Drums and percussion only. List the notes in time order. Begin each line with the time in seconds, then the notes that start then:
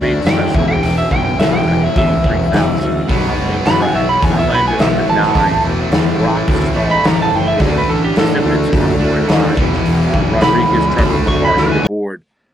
0.26 snare, open hi-hat
0.54 kick
0.83 open hi-hat
1.11 kick
1.40 snare, open hi-hat
1.96 kick, open hi-hat
2.24 kick
2.53 snare, open hi-hat
3.09 kick, open hi-hat
3.66 snare, open hi-hat
4.23 kick, open hi-hat
4.79 snare, open hi-hat
5.22 snare
5.35 kick, open hi-hat
5.92 snare, open hi-hat
6.48 kick, open hi-hat
7.04 snare, open hi-hat
7.60 kick, open hi-hat
8.16 snare, open hi-hat
8.73 kick, open hi-hat
9.29 snare, open hi-hat
9.57 kick
9.73 snare
9.86 open hi-hat
10.14 kick
10.41 snare, open hi-hat
10.98 kick, open hi-hat
11.27 kick
11.57 snare